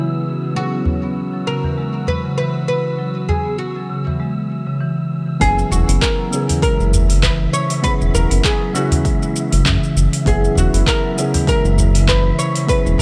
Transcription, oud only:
Already playing: E4
0.56 F#4
1.47 A#4
2.08 B4
2.38 B4
2.68 B4
3.29 G#4
3.58 F#4
5.41 G#4
5.72 F#4
6.02 A#4
6.63 A#4
7.23 B4
7.53 C#5
7.84 B4
8.15 A#4
8.45 G#4
8.75 F#4
10.27 G#4
10.58 F#4
10.88 A#4
11.49 A#4
12.09 B4
12.39 C#5
12.69 B4

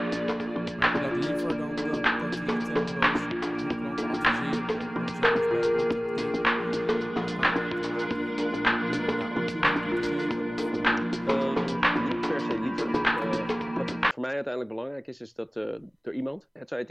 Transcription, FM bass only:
0.12 A#1
0.56 A#1
0.95 A#1
1.50 B1
1.93 B1
2.32 B1
2.75 B1
3.15 B1
3.70 B1
4.13 B1
4.53 B1
4.96 B1
5.35 F#1
5.91 A#1
6.34 A#1
6.73 A#1
7.16 A#1
7.55 A#1
8.11 A#1
8.54 A#1
8.93 A#1
9.36 A#1
9.76 A#1
10.31 B1
10.74 B1
11.13 B1
11.56 B1
11.95 B1
12.51 B1
12.94 B1
13.33 B1
13.77 B1

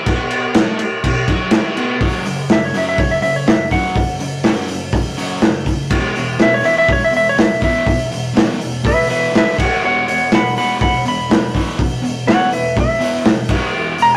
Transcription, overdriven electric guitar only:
0.06 B2 B3
0.55 A2 A3
0.80 muted overdriven electric guitar stroke
1.05 B2
1.29 F#3 F#4
1.53 E3 E4
1.77 B2 B3
2.02 F#2 C#3 F#3
2.26 F#2 C#3
2.50 F#2 C#3
2.74 F#2 C#3 F#3
2.97 F#2 C#3
3.22 F#2 C#3
3.47 F#2 C#3
3.71 F#2 C#3 F#3
3.95 F#2 C#3
4.20 F#2 C#3
4.44 F#2 C#3 F#3
4.69 F#2 C#3
4.94 F#2 C#3
5.17 F#2 C#3 F#3
5.43 F#2 C#3
5.66 F#2 C#3
5.90 E2 B2 E3
6.15 E2 B2
6.38 E2 B2
6.62 E2 B2 E3
6.88 E2 B2
7.12 E2 B2
7.36 E2 B2
7.61 E2 B2 E3
7.86 E2 B2
8.12 E2 B2
8.34 E2 B2 E3
8.60 E2 B2
8.84 E2 B2
9.08 E2 B2 E3
9.33 D3 A3 D4
9.57 A2 E3 A3
9.82 E2 B2 E3
10.07 E2 B2
10.32 E2 B2
10.57 E2 B2 E3
10.81 E2 B2
11.05 E2 B2
11.30 E2 B2
11.54 E2 B2 E3
11.78 E2 B2
12.02 E2 B2
12.27 E2 B2 E3
12.51 E2 B2
12.76 E2 B2
12.99 E2 B2 E3
13.25 E2 B2
13.49 B2 F#3 B3
13.72 E2 B2 E3
13.97 E2 B2

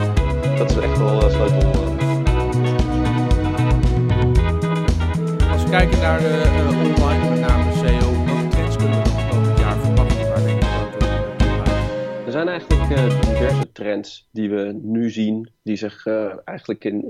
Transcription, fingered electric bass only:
Already playing: G#2
0.18 C#2
0.45 C#3
0.70 C#2
0.84 C#2
0.97 C#3
1.21 C#2
1.49 C#3
1.74 C#2
2.01 C#3
2.27 B1
2.54 B2
2.80 B1
2.93 B1
3.05 B2
3.31 F#1
3.58 B2
3.83 B1
3.96 B2
4.09 B1
4.22 B2
4.35 E2
4.62 E3
4.88 E2
5.14 E3
5.40 E2
5.66 E3
5.92 E2
6.20 E3
6.45 E2
6.71 E3
6.97 E2
7.23 E3
7.49 E2
7.75 E3
8.01 E2
8.26 E3
8.53 A1
8.79 A2
9.06 A1
9.32 A2
9.58 A1
9.84 A2
10.10 A1
10.36 A2
10.62 G#1
11.01 G#1
11.40 G#1
11.66 G#1
12.71 C#2
12.96 C#3
13.23 C#2
13.50 C#3

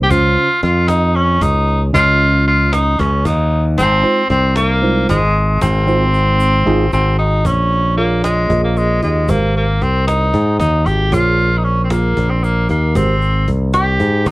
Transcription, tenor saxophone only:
0.03 G4
0.10 F4
0.63 F4
0.88 D#4
1.16 C#4
1.42 D#4
1.94 F4
2.47 F4
2.73 D#4
2.99 C#4
3.25 D#4
3.78 C4
4.30 C4
4.57 A#3
5.09 G#3
5.62 C4
6.93 C4
7.19 D#4
7.46 C#4
7.97 A#3
8.24 G#3
8.64 A#3
8.77 G#3
9.03 G#3
9.30 A#3
9.56 A#3
9.82 C4
10.07 D#4
10.59 D#4
10.86 G4
11.13 F4
11.58 D#4
11.64 C#4
11.84 C4
11.91 A#3
12.29 C4
12.43 A#3
12.70 A#3
12.95 C4
13.74 G4
14.27 D#4

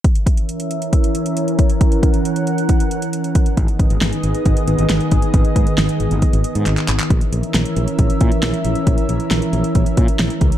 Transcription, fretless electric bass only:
3.57 G#1
3.79 G#1
3.90 G#1
4.01 G#1
4.24 G#1
4.46 G#1
4.68 G#1
4.79 G#1
4.90 G#1
5.12 G#1
5.34 G#1
5.56 G#2
5.78 G#1
6.00 G#1
6.11 G#1
6.33 G#1
6.55 G#2
6.66 G#1
6.88 G#1
7.10 A#1
7.32 A#1
7.55 A#1
7.77 A#1
7.99 A#1
8.21 A#2
8.43 A#1
8.65 A#1
8.87 A#1
9.09 A#1
9.31 A#1
9.53 A#1
9.75 A#1
9.97 A#2
10.19 A#1
10.41 C#2

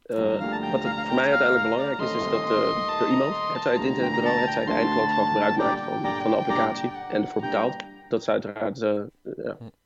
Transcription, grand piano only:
0.18 G1 G2 F3 A#3 D4 G4
0.40 D2 D3 F3 A#3 D4
0.44 G4
1.99 A1 A2 D#3 A3 C4 A4
2.19 D#1 D#2 D#3 A3 C4 A4
3.78 D2 D3 G3 A#3 G4
3.98 D2 D3 G3 A#3
4.03 G4
4.67 D2 D3 A3 C4 F#4
5.58 A#2 D3 G3
6.03 A#2 D3 G3
6.49 A#2 D3 G3
7.42 G2 A#3 D4 G4

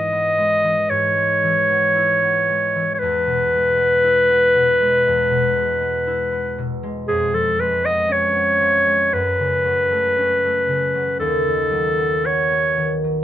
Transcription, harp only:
Already playing: G#2 E3 G#3 B3 E4
0.12 B3
0.37 G#3
0.64 E3
0.90 G#2
1.16 G#3
1.44 E3
1.69 B3
1.95 E4
2.23 B3
2.49 G#3
2.75 E3
3.02 E2
3.27 B2
3.53 G#3
3.77 B3
4.04 E4
4.29 B3
4.55 B2
4.80 G#3
5.07 E2
5.31 B2
5.55 G#3
5.80 B3
6.07 E4
6.32 B3
6.58 B2
6.83 G#3
7.08 F2
7.33 F3
7.59 G#3
7.84 B3
8.09 C#4
8.33 B3
8.60 F3
8.86 G#3
9.12 F#2
9.40 C#3
9.65 F#3
9.91 A3
10.18 C#4
10.44 A3
10.68 C#3
10.95 F#3
11.20 D#2
11.45 D#3
11.71 F#3
11.98 B3
12.24 F#4
12.50 B3
12.77 D#3
13.04 F#3

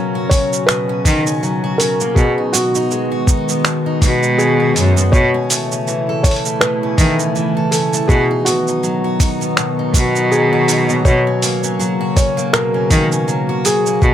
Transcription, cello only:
1.05 D#3
2.16 B2
4.02 B2
4.77 F#2
5.13 B2
6.98 D#3
8.09 B2
9.94 B2
11.05 B2
12.91 D#3
14.02 B2

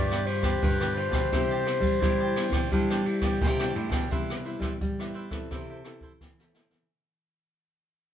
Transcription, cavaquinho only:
0.10 G4 B4 D5
0.26 muted cavaquinho stroke
0.43 G4 B4 D5
0.62 F4 G4 B4 D5
0.80 G4 B4 D5
0.97 F4 G4 B4 D5
1.12 G4 B4 D5
1.32 E4 G4 C5 D5
1.51 G4 C5 D5
1.67 muted cavaquinho stroke
2.02 E4 G4 C5 D5
2.20 G4 C5 D5
2.53 G4 C5 D5
2.73 E4 G4 C5 D5
2.91 G4 C5 D5
3.06 muted cavaquinho stroke
3.22 G4 C5 D5
3.42 E4 G4 C5 D5
3.59 G4 C5 D5
3.75 E4 G4 C5 D5
3.91 G4 C5 D5
4.11 E4 B4 C5 E5
4.44 E4 B4 C5 E5
4.62 E4 B4 C5 E5
5.00 B4 C5 E5
5.14 E4 B4 C5 E5
5.31 B4 C5 E5
5.52 E4 A4 C5 E5
5.70 A4 C5 E5
5.85 E4 A4 C5 E5
6.02 E4 A4 C5 E5
6.40 A4 C5 E5
6.55 E4 A4 C5 E5

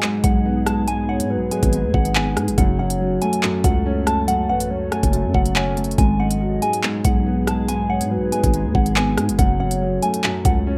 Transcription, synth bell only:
Already playing: G#5
0.24 F#5
0.67 A5
0.88 G#5
1.09 F#5
1.51 G#5
1.94 F#5
2.16 G#5
2.58 F#5
2.79 F#5
3.22 G#5
3.64 F#5
4.07 A5
4.28 F#5
4.49 F#5
4.92 G#5
5.35 F#5
5.56 G#5
5.98 G#5
6.20 F#5
6.62 G#5
7.05 F#5
7.47 A5
7.69 G#5
7.90 F#5
8.32 G#5
8.75 F#5
8.96 G#5
9.39 F#5
9.60 F#5
10.03 G#5
10.45 F#5

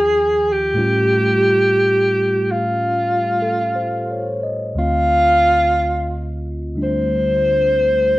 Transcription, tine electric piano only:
Already playing: D#2 D#3 F3 C#4 F4
0.74 A2 G3 A3 C#4
0.78 F4 G4
3.42 A4
3.76 C5
4.11 C#5
4.43 D#5
4.74 D2 D3 A3 C4
4.79 F4
6.75 D3 G3 A3 D4

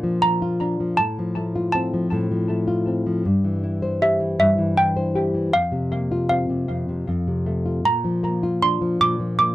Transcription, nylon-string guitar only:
Already playing: A#2 A#3 D4 F4
0.03 F3
0.23 A#3
0.42 F4
0.61 D4
0.80 F3
0.99 A2
1.19 F3
1.37 A3
1.55 F4
1.75 C4
1.94 F3
2.12 A2
2.31 F3
2.49 A3
2.68 F4
2.87 C4
3.06 F3
3.25 G2
3.44 E3
3.64 E4
3.82 C5
4.02 G4
4.20 E3
4.39 G2
4.58 E3
4.77 E4
4.96 C5
5.15 G4
5.34 E3
5.53 F2
5.72 C3
5.92 A#3
6.12 F4
6.31 C4
6.50 C3
6.69 F2
6.89 C3
7.08 F2
7.27 C3
7.46 A3
7.66 F4
7.85 A#2
8.04 F3
8.23 A#3
8.43 F4
8.62 D4
8.81 F3
9.01 A#2
9.20 F3
9.39 A#3

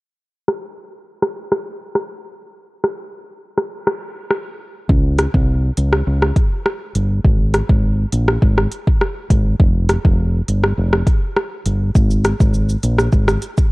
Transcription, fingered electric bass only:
4.89 C#2
5.34 C2
5.78 C#2
6.07 C#2
6.95 G1
7.25 G#1
7.70 G#1
8.13 A#1
8.42 G#1
9.30 G#1
9.60 F1
10.05 F1
10.48 G1
10.77 F1
11.66 G1
11.95 G#1
12.40 G#1
12.83 A#1
13.13 G#1

